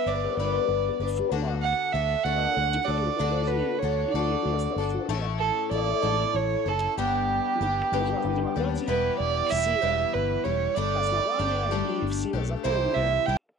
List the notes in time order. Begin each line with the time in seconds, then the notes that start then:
0.06 G1 G3 B3 D4 B4 D5
0.37 G1 G3 B3 D4 B4 D5
0.68 G1
0.99 G1 B3 D4 B4
1.31 D2 D3 D4 F#4 A4
1.63 F#5
1.93 D2 D3 D4 F#4 A4 E5
2.24 D2 D3 D4 F#4 A4 F#5
2.57 D2
2.85 D2 A4 D5
2.89 D4 F#4
3.19 D2 D3 D4 F#4 A4
3.48 B4
3.79 D2 D3 C#5
3.84 D4 F#4 A4
4.12 D2 F#4 A4 D5
4.16 D3 D4
4.45 D2
4.76 G1 F#4 A4
4.80 D4
5.08 A1 A2 A3 C#4 E4 A4
5.39 A4
5.71 A1 A3 E4 A4 D5
6.02 A1 A2 A3 E4 A4
6.34 A1 C#5
6.66 F#1 C#4 E4 A4
6.97 G1 G2 D3 G3 B3 D4 G4
7.60 G1 G3 B3 D4 G4
7.92 G1 G2 D3 G3 B3 D4 G4
8.24 G1
8.56 D#2 G3 B3 D4 G4
8.87 E1 E2 B2 E3 G3 E4 G4 B4
9.19 E1 D5
9.50 E1 E3 G3 E4 G4 E5
9.82 E1 E2 B2 E3 G3 E4 G4
10.14 G1 B4
10.44 E1 E3 G3 E4 G4 C#5
10.76 G1 G3 A3 D4 G4 D5
11.39 G1 G3 A3 D4 G4
11.71 G3 A3 D4 G4
12.02 G1
12.33 B1 A3 D4 G4
12.64 C2 C3 E3 G3 E4 G4 C5
12.95 C2 E5
13.26 C2 E3 G3 E4 G4 G5